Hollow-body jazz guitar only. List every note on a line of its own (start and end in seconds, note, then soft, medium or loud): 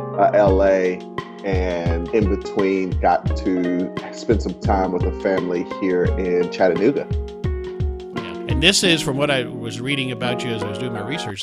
0.50 1.92 C#5 medium
1.91 2.24 G#4 medium
2.26 2.43 F#4 medium
2.45 2.61 G#4 medium
2.61 3.29 A#4 medium
3.30 3.56 C#5 medium
3.57 3.62 E5 medium
3.65 4.29 D#5 loud
5.03 5.74 G4 medium
5.71 6.06 C5 loud
6.06 6.42 C#5 loud
6.41 6.73 A#4 medium
6.75 7.45 G#4 medium
7.45 8.16 F#4 medium
8.16 8.51 F4 medium
8.51 8.60 D#4 medium
8.85 9.55 D#4 medium
9.55 9.86 C#4 medium
10.62 11.30 C#5 loud